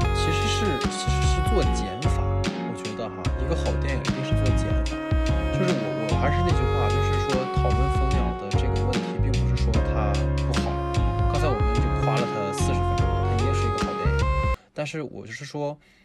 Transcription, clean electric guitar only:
0, 0, Header, 1, 3, 480
1, 0, Start_track
1, 0, Tempo, 810811
1, 9, Time_signature, 4, 2, 24, 8
1, 8610, End_track
2, 0, Start_track
2, 0, Title_t, "Clean electric guitar"
2, 0, Program_c, 0, 27
2, 973, Note_on_c, 0, 53, 79
2, 977, Note_on_c, 0, 58, 85
2, 979, Note_on_c, 0, 61, 86
2, 982, Note_on_c, 0, 68, 92
2, 1070, Note_off_c, 0, 53, 0
2, 1072, Note_off_c, 0, 58, 0
2, 1073, Note_off_c, 0, 61, 0
2, 1074, Note_off_c, 0, 68, 0
2, 1454, Note_on_c, 0, 53, 82
2, 1455, Note_on_c, 0, 58, 87
2, 1459, Note_on_c, 0, 61, 86
2, 1460, Note_on_c, 0, 68, 99
2, 1588, Note_off_c, 0, 53, 0
2, 1588, Note_off_c, 0, 58, 0
2, 1590, Note_off_c, 0, 61, 0
2, 1591, Note_off_c, 0, 68, 0
2, 2655, Note_on_c, 0, 53, 62
2, 2655, Note_on_c, 0, 60, 68
2, 2658, Note_on_c, 0, 63, 69
2, 2658, Note_on_c, 0, 68, 62
2, 2729, Note_off_c, 0, 53, 0
2, 2729, Note_off_c, 0, 60, 0
2, 2731, Note_off_c, 0, 63, 0
2, 2731, Note_off_c, 0, 68, 0
2, 3134, Note_on_c, 0, 53, 66
2, 3135, Note_on_c, 0, 60, 58
2, 3139, Note_on_c, 0, 63, 69
2, 3139, Note_on_c, 0, 68, 67
2, 3209, Note_off_c, 0, 53, 0
2, 3209, Note_off_c, 0, 60, 0
2, 3211, Note_off_c, 0, 63, 0
2, 3211, Note_off_c, 0, 68, 0
2, 3615, Note_on_c, 0, 53, 97
2, 3618, Note_on_c, 0, 60, 89
2, 3621, Note_on_c, 0, 63, 87
2, 3621, Note_on_c, 0, 68, 110
2, 3711, Note_off_c, 0, 53, 0
2, 3712, Note_off_c, 0, 60, 0
2, 3713, Note_off_c, 0, 68, 0
2, 3714, Note_off_c, 0, 63, 0
2, 4813, Note_on_c, 0, 53, 84
2, 4816, Note_on_c, 0, 58, 82
2, 4817, Note_on_c, 0, 61, 83
2, 4818, Note_on_c, 0, 68, 86
2, 4910, Note_off_c, 0, 53, 0
2, 4911, Note_off_c, 0, 58, 0
2, 4912, Note_off_c, 0, 61, 0
2, 4912, Note_off_c, 0, 68, 0
2, 5291, Note_on_c, 0, 53, 73
2, 5293, Note_on_c, 0, 58, 73
2, 5295, Note_on_c, 0, 61, 75
2, 5299, Note_on_c, 0, 68, 75
2, 5389, Note_off_c, 0, 53, 0
2, 5390, Note_off_c, 0, 58, 0
2, 5391, Note_off_c, 0, 61, 0
2, 5393, Note_off_c, 0, 68, 0
2, 6493, Note_on_c, 0, 53, 63
2, 6496, Note_on_c, 0, 60, 68
2, 6498, Note_on_c, 0, 63, 70
2, 6500, Note_on_c, 0, 68, 72
2, 6568, Note_off_c, 0, 53, 0
2, 6569, Note_off_c, 0, 60, 0
2, 6571, Note_off_c, 0, 63, 0
2, 6572, Note_off_c, 0, 68, 0
2, 6978, Note_on_c, 0, 53, 61
2, 6982, Note_on_c, 0, 63, 69
2, 6983, Note_on_c, 0, 60, 68
2, 6986, Note_on_c, 0, 68, 67
2, 7051, Note_off_c, 0, 53, 0
2, 7053, Note_off_c, 0, 60, 0
2, 7053, Note_off_c, 0, 63, 0
2, 7055, Note_off_c, 0, 68, 0
2, 7457, Note_on_c, 0, 53, 86
2, 7461, Note_on_c, 0, 60, 86
2, 7463, Note_on_c, 0, 63, 96
2, 7465, Note_on_c, 0, 68, 95
2, 7552, Note_off_c, 0, 53, 0
2, 7554, Note_off_c, 0, 60, 0
2, 7555, Note_off_c, 0, 63, 0
2, 7556, Note_off_c, 0, 68, 0
2, 8610, End_track
3, 0, Start_track
3, 0, Title_t, "Muted clean electric guitar strokes"
3, 3377, Note_on_c, 9, 29, 43
3, 3436, Note_off_c, 9, 29, 0
3, 7218, Note_on_c, 9, 29, 37
3, 7278, Note_off_c, 9, 29, 0
3, 8610, End_track
0, 0, End_of_file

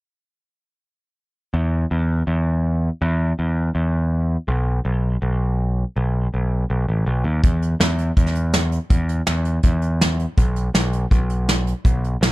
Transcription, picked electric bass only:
0, 0, Header, 1, 2, 480
1, 0, Start_track
1, 0, Tempo, 367872
1, 2015, Time_signature, 4, 2, 24, 8
1, 16069, End_track
2, 0, Start_track
2, 0, Title_t, "Picked electric bass"
2, 0, Program_c, 0, 34
2, 2005, Note_on_c, 0, 40, 87
2, 2407, Note_off_c, 0, 40, 0
2, 2494, Note_on_c, 0, 40, 73
2, 2892, Note_off_c, 0, 40, 0
2, 2963, Note_on_c, 0, 40, 84
2, 3764, Note_off_c, 0, 40, 0
2, 3936, Note_on_c, 0, 40, 100
2, 4333, Note_off_c, 0, 40, 0
2, 4421, Note_on_c, 0, 40, 75
2, 4816, Note_off_c, 0, 40, 0
2, 4891, Note_on_c, 0, 40, 78
2, 5688, Note_off_c, 0, 40, 0
2, 5846, Note_on_c, 0, 35, 84
2, 6248, Note_off_c, 0, 35, 0
2, 6328, Note_on_c, 0, 35, 80
2, 6728, Note_off_c, 0, 35, 0
2, 6811, Note_on_c, 0, 35, 79
2, 7608, Note_off_c, 0, 35, 0
2, 7783, Note_on_c, 0, 35, 89
2, 8177, Note_off_c, 0, 35, 0
2, 8269, Note_on_c, 0, 35, 68
2, 8660, Note_off_c, 0, 35, 0
2, 8742, Note_on_c, 0, 35, 76
2, 8938, Note_off_c, 0, 35, 0
2, 8984, Note_on_c, 0, 33, 70
2, 9196, Note_off_c, 0, 33, 0
2, 9218, Note_on_c, 0, 35, 75
2, 9433, Note_off_c, 0, 35, 0
2, 9451, Note_on_c, 0, 39, 80
2, 9668, Note_off_c, 0, 39, 0
2, 9704, Note_on_c, 0, 40, 87
2, 10097, Note_off_c, 0, 40, 0
2, 10178, Note_on_c, 0, 40, 83
2, 10574, Note_off_c, 0, 40, 0
2, 10658, Note_on_c, 0, 40, 76
2, 11452, Note_off_c, 0, 40, 0
2, 11617, Note_on_c, 0, 40, 98
2, 12013, Note_off_c, 0, 40, 0
2, 12106, Note_on_c, 0, 40, 79
2, 12499, Note_off_c, 0, 40, 0
2, 12576, Note_on_c, 0, 40, 79
2, 13371, Note_off_c, 0, 40, 0
2, 13540, Note_on_c, 0, 35, 90
2, 13936, Note_off_c, 0, 35, 0
2, 14018, Note_on_c, 0, 35, 77
2, 14415, Note_off_c, 0, 35, 0
2, 14500, Note_on_c, 0, 35, 83
2, 15294, Note_off_c, 0, 35, 0
2, 15461, Note_on_c, 0, 35, 93
2, 15857, Note_off_c, 0, 35, 0
2, 15933, Note_on_c, 0, 35, 78
2, 16069, Note_off_c, 0, 35, 0
2, 16069, End_track
0, 0, End_of_file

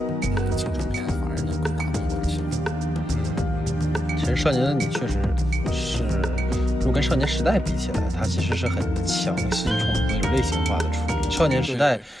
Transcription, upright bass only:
0, 0, Header, 1, 2, 480
1, 0, Start_track
1, 0, Tempo, 571429
1, 914, Time_signature, 4, 2, 24, 8
1, 9809, End_track
2, 0, Start_track
2, 0, Title_t, "Upright bass"
2, 0, Program_c, 0, 32
2, 193, Note_on_c, 0, 30, 81
2, 434, Note_on_c, 0, 39, 84
2, 447, Note_off_c, 0, 30, 0
2, 672, Note_on_c, 0, 30, 77
2, 684, Note_off_c, 0, 39, 0
2, 759, Note_off_c, 0, 30, 0
2, 910, Note_on_c, 0, 39, 86
2, 1815, Note_off_c, 0, 39, 0
2, 1875, Note_on_c, 0, 39, 90
2, 2538, Note_off_c, 0, 39, 0
2, 2594, Note_on_c, 0, 39, 75
2, 2763, Note_off_c, 0, 39, 0
2, 2837, Note_on_c, 0, 39, 86
2, 3739, Note_off_c, 0, 39, 0
2, 4275, Note_on_c, 0, 35, 91
2, 4698, Note_off_c, 0, 35, 0
2, 4756, Note_on_c, 0, 35, 85
2, 5658, Note_off_c, 0, 35, 0
2, 5717, Note_on_c, 0, 35, 90
2, 6378, Note_off_c, 0, 35, 0
2, 6436, Note_on_c, 0, 35, 80
2, 6604, Note_off_c, 0, 35, 0
2, 6678, Note_on_c, 0, 41, 91
2, 7579, Note_off_c, 0, 41, 0
2, 8114, Note_on_c, 0, 45, 99
2, 8358, Note_on_c, 0, 36, 75
2, 8370, Note_off_c, 0, 45, 0
2, 8442, Note_off_c, 0, 36, 0
2, 8474, Note_on_c, 0, 29, 89
2, 8557, Note_off_c, 0, 29, 0
2, 8596, Note_on_c, 0, 39, 91
2, 9498, Note_off_c, 0, 39, 0
2, 9552, Note_on_c, 0, 39, 86
2, 9809, Note_off_c, 0, 39, 0
2, 9809, End_track
0, 0, End_of_file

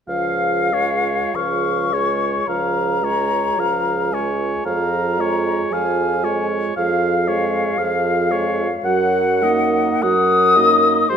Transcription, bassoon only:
0, 0, Header, 1, 2, 480
1, 0, Start_track
1, 0, Key_signature, -5, "major"
1, 0, Tempo, 1265823
1, 30, Time_signature, 4, 2, 24, 8
1, 511, Tempo, 1115242
1, 1471, Tempo, 1063830
1, 2911, Tempo, 1036269
1, 3871, Tempo, 1181102
1, 4351, Tempo, 1075269
1, 4859, End_track
2, 0, Start_track
2, 0, Title_t, "Bassoon"
2, 0, Program_c, 0, 70
2, 33, Note_on_c, 0, 37, 33
2, 458, Note_off_c, 0, 37, 0
2, 513, Note_on_c, 0, 37, 37
2, 940, Note_off_c, 0, 37, 0
2, 1000, Note_on_c, 0, 37, 39
2, 1417, Note_off_c, 0, 37, 0
2, 1474, Note_on_c, 0, 37, 34
2, 1903, Note_off_c, 0, 37, 0
2, 1960, Note_on_c, 0, 41, 41
2, 2381, Note_off_c, 0, 41, 0
2, 2437, Note_on_c, 0, 41, 39
2, 2855, Note_off_c, 0, 41, 0
2, 2912, Note_on_c, 0, 41, 47
2, 3329, Note_off_c, 0, 41, 0
2, 3381, Note_on_c, 0, 41, 43
2, 3810, Note_off_c, 0, 41, 0
2, 3868, Note_on_c, 0, 42, 52
2, 4294, Note_off_c, 0, 42, 0
2, 4351, Note_on_c, 0, 42, 52
2, 4774, Note_off_c, 0, 42, 0
2, 4833, Note_on_c, 0, 44, 59
2, 4859, Note_off_c, 0, 44, 0
2, 4859, End_track
0, 0, End_of_file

